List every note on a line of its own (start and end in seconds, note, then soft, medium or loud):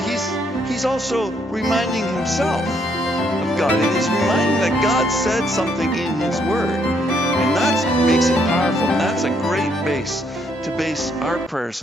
0.00 0.53 G2 medium
0.00 0.54 D4 loud
0.00 0.53 D5 medium
0.00 0.50 F5 medium
0.28 0.52 F4 medium
0.28 0.53 G4 medium
0.54 1.60 C2 medium
0.54 1.34 C4 medium
0.54 1.34 C5 medium
0.54 1.38 E5 medium
0.82 1.25 C4 soft
1.09 1.34 E4 soft
1.09 1.34 G4 medium
1.36 1.63 G2 soft
1.62 2.14 F2 medium
1.62 1.77 C4 loud
1.62 2.12 C5 medium
1.62 1.76 C6 loud
1.75 1.97 C3 medium
1.75 1.89 A#3 medium
1.75 1.88 A#5 medium
1.88 2.02 A3 medium
1.88 2.10 F4 medium
1.88 2.01 A5 loud
2.02 2.18 F3 medium
2.02 2.15 C5 medium
2.02 2.14 F5 medium
2.15 2.66 E2 medium
2.15 2.71 G3 medium
2.15 2.43 E5 medium
2.15 2.68 G5 loud
2.28 2.50 E3 medium
2.41 2.63 G4 medium
2.41 2.67 G5 medium
2.56 2.69 C5 soft
2.67 3.17 F2 medium
2.67 3.45 C4 loud
2.67 3.19 F5 loud
2.67 3.43 C6 loud
2.82 3.02 C3 medium
2.95 3.14 F4 medium
3.06 3.18 C5 medium
3.18 3.68 G2 medium
3.18 3.43 E5 medium
3.31 3.52 G3 medium
3.43 3.64 E4 medium
3.43 3.69 D5 loud
3.55 3.69 C5 medium
3.68 4.19 A2 loud
3.68 3.74 E4 loud
3.68 4.21 C5 loud
3.68 3.74 E6 loud
3.81 4.02 A3 medium
3.81 3.87 D4 medium
3.81 3.88 D6 loud
3.94 4.01 C4 loud
3.94 4.15 F4 medium
3.94 4.00 C6 loud
4.07 4.20 A3 loud
4.07 4.20 C5 medium
4.07 4.22 A5 loud
4.20 4.72 G2 loud
4.20 4.72 A#3 loud
4.20 4.73 D5 loud
4.20 4.72 A#5 loud
4.33 4.55 D3 medium
4.46 4.68 G4 medium
4.59 4.73 D5 medium
4.70 5.24 C2 medium
4.70 5.25 C4 loud
4.70 5.26 C6 loud
4.74 5.53 A4 medium
4.86 5.08 C3 medium
4.99 5.21 F4 medium
5.12 5.26 C5 medium
5.26 5.78 C2 medium
5.39 5.61 G2 medium
5.39 5.45 D4 medium
5.39 5.53 D6 loud
5.52 5.68 E4 medium
5.52 5.75 E4 medium
5.52 5.59 E6 loud
5.66 5.80 D4 medium
5.66 5.80 C5 medium
5.66 5.72 D6 loud
5.79 6.31 F2 medium
5.79 5.86 C4 loud
5.79 5.94 C6 medium
5.92 6.15 C3 medium
5.92 5.97 A#3 medium
5.92 6.05 A#5 loud
6.05 6.13 A3 medium
6.05 6.28 F4 medium
6.05 6.11 A5 loud
6.20 6.34 F3 medium
6.20 6.33 C5 medium
6.20 6.31 F5 loud
6.31 6.83 E2 medium
6.31 6.86 G3 loud
6.31 6.40 D5 medium
6.31 6.82 G5 loud
6.46 6.67 E3 medium
6.58 6.80 G4 medium
6.58 7.33 C5 medium
6.72 6.85 C5 medium
6.83 7.34 F2 medium
6.83 7.11 C4 loud
6.83 6.91 C6 loud
6.98 7.18 C3 medium
7.09 7.35 D4 loud
7.09 7.30 F4 medium
7.09 7.35 D6 loud
7.23 7.36 C5 medium
7.33 7.84 G2 loud
7.33 7.44 C4 loud
7.33 7.84 E5 loud
7.33 7.58 C6 loud
7.47 7.68 G3 medium
7.59 7.85 A3 loud
7.59 7.80 E4 medium
7.59 7.84 A5 loud
7.73 7.86 C5 medium
7.85 8.35 E2 loud
7.85 8.36 B3 loud
7.85 8.12 D5 loud
7.85 8.38 B5 loud
7.98 8.18 E3 medium
8.10 8.31 G4 medium
8.10 8.36 C5 loud
8.23 8.36 C5 medium
8.35 8.88 F2 medium
8.35 8.53 A3 loud
8.35 8.92 D5 loud
8.35 8.48 A5 loud
8.48 8.71 C3 medium
8.48 8.64 F3 loud
8.48 8.60 F5 loud
8.61 8.77 G3 loud
8.61 8.84 D4 medium
8.61 8.67 G5 loud
8.75 8.84 A3 medium
8.75 8.89 C5 medium
8.75 8.92 A5 loud
8.87 9.40 G2 loud
8.87 9.38 E5 loud
8.87 9.16 G5 medium
8.92 9.16 G3 loud
9.01 9.23 G3 medium
9.16 9.32 B3 medium
9.16 9.38 E4 medium
9.16 9.21 B4 medium
9.29 9.43 C4 medium
9.29 9.42 C5 medium
9.29 9.35 C5 medium
9.42 9.94 G2 medium
9.42 9.82 D4 medium
9.42 9.83 D5 medium
9.42 9.48 B5 loud
9.55 9.77 D3 medium
9.55 9.62 A5 medium
9.69 9.90 D4 medium
9.69 9.84 G5 medium
9.82 9.91 E4 medium
9.82 9.96 B4 medium
9.82 10.08 E5 medium
9.82 9.97 E5 medium
9.95 10.95 C2 medium
9.95 11.47 E5 medium
10.09 10.17 G4 medium
10.09 10.17 G5 medium
10.22 10.63 C4 soft
10.35 10.40 F4 medium
10.35 10.49 F5 medium
10.48 11.00 E4 medium
10.48 10.71 E4 soft
10.48 10.71 C5 soft
10.48 10.97 E5 medium
10.74 10.99 G2 soft
10.97 11.47 A1 medium
10.97 11.24 C4 medium
10.97 11.05 C5 medium
11.22 11.38 D4 medium
11.22 11.47 E4 medium
11.22 11.38 D5 medium
11.26 11.47 C5 medium
11.36 11.47 E4 medium
11.36 11.47 E5 medium